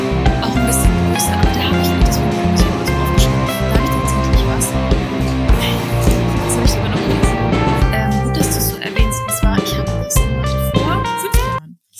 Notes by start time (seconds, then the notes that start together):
Already playing: C3 G3 C4 E4
0.11 C2
0.26 C3 G3 C4 E4 G5, kick, snare, open hi-hat
0.55 C2 C3 G3 C4 E4 F5, open hi-hat
0.84 F2 F3 G#3 C4 F4, kick, open hi-hat
1.14 F3 G#3 C4 F4 G#5, open hi-hat
1.27 F2
1.42 F3 G#3 C4 F4 G5, kick, snare, open hi-hat
1.71 F2 F3 G#3 C4 F4 F5, open hi-hat
1.88 snare
2.01 D2 F3 G#3 C4 F4, kick, open hi-hat
2.31 F3 G#3 C4 F4, open hi-hat
2.44 F2
2.60 F3 G#3 C4 F4 D5, kick, snare, open hi-hat
2.87 C#2 F3 G#3 C4 F4 C5, open hi-hat
3.17 C2 C3 G3 C4 E4, kick, open hi-hat
3.46 C3 G3 C4 E4 E5, open hi-hat
3.60 C2
3.75 C3 G3 C4 E4, kick, snare, open hi-hat
3.80 C5
4.03 C2 C3 G3 C4 E4, open hi-hat
4.33 A1 C3 G3 C4 E4, kick, open hi-hat
4.63 C3 G3 C4 E4, open hi-hat
4.74 C2
4.89 C3 G3 C4 E4, kick, snare, open hi-hat
5.19 C2 C3 G3 C4 E4, open hi-hat
5.48 A#1 A#2 D3 F3 A#3 D4, kick, open hi-hat
5.77 A#2 D3 F3 A#3 D4, open hi-hat
5.92 A#1
6.07 A#2 D3 F3 A#3 D4, kick, snare, open hi-hat
6.35 G#1 A#2 D3 F3 A#3 D4, open hi-hat
6.63 G1 G2 D3 G3 A#3 D4, kick, snare
6.93 G2 D3 G3 A#3 D4, snare
7.07 A1, snare
7.21 A#1 A#2 D3 F3 A#3 D4 G4, kick, snare
7.38 A1
7.52 A#1 A#2 D3 F3 A#3 D4 A4, snare
7.67 C2, snare
7.81 C2 G4, kick, closed hi-hat
8.11 closed hi-hat
8.40 A1, snare, closed hi-hat
8.69 closed hi-hat
8.84 snare
8.96 C5, kick, closed hi-hat
9.28 E5, closed hi-hat
9.43 G2, kick
9.57 D5, snare, closed hi-hat
9.71 C2
9.87 A1, closed hi-hat
10.15 C2 C5, kick, closed hi-hat
10.44 D5, closed hi-hat
10.73 A1 C5, snare, closed hi-hat
11.05 A#4, closed hi-hat
11.34 C5, kick, closed hi-hat